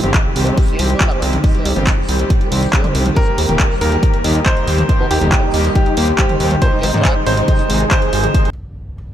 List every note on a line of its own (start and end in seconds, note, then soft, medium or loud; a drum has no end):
0.04 0.19 G1 medium
0.04 0.19 D#3 medium
0.04 0.19 G3 medium
0.04 0.19 C4 medium
0.04 0.10 G4 medium
0.04 0.19 G4 medium
0.04 closed hi-hat soft
0.04 mid tom medium
0.14 0.21 D#5 medium
0.14 kick loud
0.14 clap loud
0.14 closed hi-hat medium
0.25 0.32 G4 medium
0.36 0.52 C2 loud
0.36 0.44 D#3 medium
0.36 0.43 G3 medium
0.36 0.44 C4 medium
0.36 0.42 G4 medium
0.36 0.44 G4 medium
0.36 open hi-hat medium
0.47 0.62 D#3 medium
0.47 0.62 G3 medium
0.47 0.62 C4 medium
0.47 0.62 G4 medium
0.47 0.53 D#5 medium
0.47 closed hi-hat soft
0.57 0.64 G4 medium
0.57 kick loud
0.57 closed hi-hat medium
0.68 0.75 G4 medium
0.68 closed hi-hat soft
0.79 0.95 C2 loud
0.79 0.94 D#3 medium
0.79 0.94 G3 medium
0.79 0.94 C4 medium
0.79 0.94 G4 medium
0.79 1.35 C5 medium
0.79 open hi-hat loud
0.90 closed hi-hat soft
1.01 1.08 D#3 medium
1.01 1.08 G3 medium
1.01 1.08 C4 medium
1.01 1.08 G4 medium
1.01 kick loud
1.01 clap loud
1.01 closed hi-hat medium
1.11 1.27 D#3 medium
1.11 1.27 G3 medium
1.11 1.27 C4 medium
1.11 1.27 G4 medium
1.11 closed hi-hat soft
1.22 1.38 C2 loud
1.22 open hi-hat medium
1.33 closed hi-hat soft
1.33 mid tom medium
1.44 1.59 D#3 medium
1.44 1.59 G3 medium
1.44 1.59 C4 medium
1.44 1.59 G4 medium
1.44 1.50 D#5 medium
1.44 kick loud
1.44 closed hi-hat medium
1.55 1.61 G4 medium
1.55 closed hi-hat soft
1.65 1.73 C2 medium
1.65 1.72 G4 medium
1.65 open hi-hat loud
1.76 1.92 G1 medium
1.76 1.91 D#3 medium
1.76 1.91 G3 medium
1.76 1.91 C4 medium
1.76 1.83 G4 medium
1.76 1.91 G4 medium
1.76 closed hi-hat soft
1.76 mid tom medium
1.87 1.93 D#5 loud
1.87 kick loud
1.87 clap loud
1.87 closed hi-hat medium
1.98 2.04 G4 medium
2.09 2.24 C2 medium
2.09 2.16 D#3 medium
2.09 2.16 G3 medium
2.09 2.16 C4 medium
2.09 2.16 G4 medium
2.09 2.15 G4 medium
2.09 open hi-hat medium
2.19 2.34 D#3 medium
2.19 2.34 G3 medium
2.19 2.34 C4 medium
2.19 2.35 G4 medium
2.19 2.26 C5 medium
2.19 closed hi-hat soft
2.30 2.37 G4 medium
2.30 kick loud
2.30 closed hi-hat medium
2.41 2.47 G4 medium
2.41 closed hi-hat soft
2.52 2.68 C2 loud
2.52 2.67 D#3 medium
2.52 2.67 G3 medium
2.52 2.67 C4 medium
2.52 2.67 G4 medium
2.52 3.08 C5 loud
2.52 open hi-hat loud
2.63 closed hi-hat soft
2.73 2.81 D#3 medium
2.73 2.81 G3 medium
2.73 2.81 C4 medium
2.73 2.81 G4 medium
2.73 kick loud
2.73 clap loud
2.73 closed hi-hat medium
2.84 2.99 D#3 medium
2.84 2.99 G3 medium
2.84 2.99 C4 medium
2.84 2.99 G4 medium
2.84 closed hi-hat soft
2.84 mid tom medium
2.95 3.11 C2 loud
2.95 open hi-hat medium
3.06 closed hi-hat soft
3.06 mid tom medium
3.16 3.32 D#3 medium
3.16 3.32 G3 medium
3.16 3.32 A#3 medium
3.16 3.32 G4 medium
3.16 3.73 A#4 loud
3.16 3.23 G5 loud
3.16 kick loud
3.16 closed hi-hat medium
3.27 3.34 A#4 medium
3.38 3.46 D#2 loud
3.38 3.45 A#4 medium
3.38 open hi-hat loud
3.49 3.65 D#1 medium
3.49 3.64 D#3 medium
3.49 3.64 G3 medium
3.49 3.64 A#3 medium
3.49 3.64 G4 medium
3.49 3.55 A#4 medium
3.49 closed hi-hat soft
3.49 mid tom medium
3.60 3.66 G5 medium
3.60 kick loud
3.60 clap loud
3.60 closed hi-hat medium
3.70 3.77 A#4 medium
3.81 3.97 D#2 loud
3.81 3.89 D#3 medium
3.81 3.89 G3 medium
3.81 3.89 A#3 medium
3.81 3.89 G4 medium
3.81 4.37 A#4 medium
3.81 3.88 A#4 medium
3.81 open hi-hat medium
3.92 4.07 D#3 medium
3.92 4.07 G3 medium
3.92 4.07 A#3 medium
3.92 4.07 G4 medium
3.92 3.99 G5 loud
3.92 closed hi-hat soft
4.03 4.09 A#4 medium
4.03 kick loud
4.03 closed hi-hat medium
4.14 4.20 A#4 medium
4.14 closed hi-hat soft
4.24 4.40 D#2 loud
4.24 4.40 D#3 medium
4.24 4.40 G3 medium
4.24 4.40 A#3 medium
4.24 4.40 G4 medium
4.24 4.81 D#5 loud
4.24 open hi-hat loud
4.35 closed hi-hat soft
4.46 4.54 D#3 medium
4.46 4.54 G3 medium
4.46 4.54 A#3 medium
4.46 4.54 G4 medium
4.46 5.02 C5 medium
4.46 kick loud
4.46 clap loud
4.46 closed hi-hat medium
4.57 4.72 D#3 medium
4.57 4.72 G3 medium
4.57 4.72 A#3 medium
4.57 4.72 G4 medium
4.57 closed hi-hat soft
4.68 4.83 D#2 loud
4.68 open hi-hat medium
4.78 closed hi-hat soft
4.78 mid tom medium
4.89 5.04 D#3 medium
4.89 5.04 G3 medium
4.89 5.04 A#3 medium
4.89 5.04 G4 medium
4.89 4.96 D#5 loud
4.89 kick loud
4.89 closed hi-hat medium
5.00 5.06 D#4 medium
5.11 5.19 D#2 loud
5.11 5.17 D#4 medium
5.11 5.67 G4 medium
5.11 open hi-hat loud
5.21 5.37 D#1 medium
5.21 5.37 D#3 medium
5.21 5.37 G3 medium
5.21 5.37 A#3 medium
5.21 5.28 D#4 medium
5.21 5.37 G4 medium
5.21 closed hi-hat soft
5.21 mid tom medium
5.32 5.39 D#5 medium
5.32 kick loud
5.32 clap loud
5.32 closed hi-hat medium
5.43 5.50 D#4 medium
5.54 5.70 D#2 loud
5.54 5.62 D#3 medium
5.54 5.61 G3 medium
5.54 5.62 A#3 medium
5.54 5.60 D#4 medium
5.54 5.62 G4 medium
5.54 open hi-hat medium
5.65 5.80 D#3 medium
5.65 5.80 G3 medium
5.65 5.80 A#3 medium
5.65 5.80 G4 medium
5.65 5.71 D#5 medium
5.65 closed hi-hat soft
5.75 5.82 D#4 medium
5.75 6.16 G4 medium
5.75 kick loud
5.75 closed hi-hat medium
5.86 5.93 D#4 medium
5.86 closed hi-hat soft
5.97 6.13 D#2 loud
5.97 6.12 D#3 medium
5.97 6.12 G3 medium
5.97 6.12 A#3 medium
5.97 6.12 G4 medium
5.97 6.53 C5 loud
5.97 open hi-hat loud
6.08 closed hi-hat soft
6.19 6.26 D#3 medium
6.19 6.26 G3 medium
6.19 6.26 A#3 medium
6.19 6.60 G4 medium
6.19 6.26 G4 medium
6.19 kick loud
6.19 clap loud
6.19 closed hi-hat medium
6.29 6.45 D#3 medium
6.29 6.45 G3 medium
6.29 6.45 A#3 medium
6.29 6.45 G4 medium
6.29 closed hi-hat soft
6.29 mid tom medium
6.40 6.56 D#2 loud
6.40 open hi-hat medium
6.51 closed hi-hat soft
6.51 mid tom medium
6.62 6.77 C3 medium
6.62 6.77 D#3 medium
6.62 6.77 G#3 medium
6.62 6.77 D#4 medium
6.62 7.18 C5 medium
6.62 6.68 C5 loud
6.62 kick loud
6.62 closed hi-hat medium
6.73 6.79 D#4 medium
6.83 6.91 G#1 loud
6.83 6.90 D#4 medium
6.83 open hi-hat loud
6.94 7.10 G#2 medium
6.94 7.09 C3 medium
6.94 7.09 D#3 medium
6.94 7.09 G#3 medium
6.94 7.09 D#4 medium
6.94 7.01 D#4 medium
6.94 closed hi-hat medium
6.94 mid tom medium
7.05 7.11 C5 medium
7.05 kick loud
7.05 clap loud
7.05 closed hi-hat medium
7.16 7.22 D#4 medium
7.26 7.42 G#1 loud
7.26 7.34 C3 medium
7.26 7.34 D#3 medium
7.26 7.34 G#3 medium
7.26 7.34 D#4 medium
7.26 7.33 D#4 medium
7.26 7.83 C5 loud
7.26 open hi-hat medium
7.37 7.52 C3 medium
7.37 7.52 D#3 medium
7.37 7.52 G#3 medium
7.37 7.52 D#4 medium
7.37 7.44 C5 loud
7.37 closed hi-hat medium
7.48 7.55 D#4 medium
7.48 kick loud
7.48 closed hi-hat medium
7.59 7.65 D#4 medium
7.59 closed hi-hat soft
7.70 7.86 G#1 loud
7.70 7.85 C3 medium
7.70 7.85 D#3 medium
7.70 7.85 G#3 medium
7.70 7.85 D#4 medium
7.70 8.26 G#4 medium
7.70 open hi-hat loud
7.91 7.99 C3 medium
7.91 7.99 D#3 medium
7.91 7.99 G#3 medium
7.91 7.99 D#4 medium
7.91 8.47 C5 loud
7.91 kick loud
7.91 clap loud
7.91 closed hi-hat medium
8.02 8.17 C3 medium
8.02 8.17 D#3 medium
8.02 8.17 G#3 medium
8.02 8.17 D#4 medium
8.02 closed hi-hat soft
8.13 8.29 G#1 loud
8.13 open hi-hat medium
8.24 closed hi-hat medium
8.24 mid tom medium
8.34 8.50 C3 medium
8.34 8.50 D#3 medium
8.34 8.50 G#3 medium
8.34 8.50 D#4 medium
8.34 8.41 D#5 loud
8.34 kick loud
8.34 closed hi-hat medium
8.45 8.50 G#4 medium
8.45 closed hi-hat soft